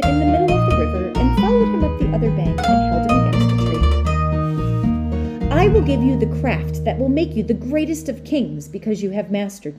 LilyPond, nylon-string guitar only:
\new Staff \with { instrumentName = "Nylon-string guitar" } { \time 6/8 \key ees \minor \tempo 4. = 82 << { r2. | r2. | r2. | r2 des''16 ees''16 f''8 |
r2. | r2. | } \\ { ees8 <ees' f' ges'>8 <ees' f' ges'>8 bes8 <ees' f' ges'>8 <ees' f' ges'>8 | aes8 <ees' aes' ces''>8 <ees' aes' ces''>8 ees8 <ees' aes' ces''>8 <ees' aes' ces''>8 | bes8 <ees' ges' bes'>8 <ees' ges' bes'>8 bes8 <f' bes' d''>8 <f' bes' d''>8 | ees8 <ees' ges' bes'>8 <ees' ges' bes'>8 bes8 <ees' ges' bes'>8 <ees' ges' bes'>8 |
<ees bes ges' ees'' bes''>2.~ | <ees bes ges' ees'' bes''>2. | } >> }